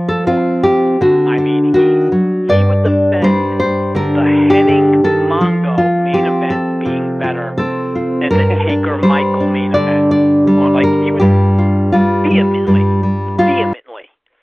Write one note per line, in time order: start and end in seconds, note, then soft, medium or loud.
0.00 0.96 F3 medium
0.00 0.63 C5 loud
0.08 0.26 A4 medium
0.27 0.96 C4 medium
0.27 1.00 F4 medium
0.63 1.00 G4 medium
1.01 1.74 D3 medium
1.01 1.73 F#4 medium
1.38 2.44 D4 soft
1.74 2.11 D#3 medium
1.74 2.48 F#4 medium
2.12 2.48 F#3 medium
2.49 5.41 G2 medium
2.49 3.22 D5 medium
2.86 5.04 D4 soft
3.22 5.41 G3 medium
3.22 3.58 C5 loud
3.59 3.96 C5 medium
3.95 4.67 D3 medium
3.95 4.49 A#4 medium
4.50 5.41 G4 medium
4.68 5.04 D3 medium
5.04 5.40 D#3 medium
5.04 5.77 A4 medium
5.41 8.27 F3 medium
5.41 5.77 F4 medium
5.78 6.50 F4 medium
6.13 7.58 C4 medium
6.13 7.22 G4 medium
6.50 7.57 A4 medium
6.85 8.26 C3 medium
6.85 7.22 F4 soft
7.24 7.94 F4 soft
7.58 8.27 C4 medium
7.58 8.31 A4 medium
7.96 8.27 F4 soft
8.31 11.21 G2 medium
8.31 9.02 A#4 medium
8.69 9.39 D4 soft
9.03 10.47 G3 medium
9.03 9.74 C5 medium
9.40 11.20 D4 soft
9.74 11.19 D3 medium
9.74 10.10 D5 medium
10.11 10.83 D5 medium
10.47 11.21 G3 medium
10.83 11.19 A#4 medium
11.19 12.66 G2 medium
11.19 11.93 G3 soft
11.19 11.57 F4 soft
11.19 12.65 G4 medium
11.58 11.91 F4 soft
11.92 12.30 G3 medium
11.92 13.37 F4 medium
12.30 12.67 G3 soft
12.67 13.74 G2 medium
12.67 13.02 G3 soft
13.03 13.37 G3 soft
13.38 13.74 G3 medium
13.38 13.74 F4 medium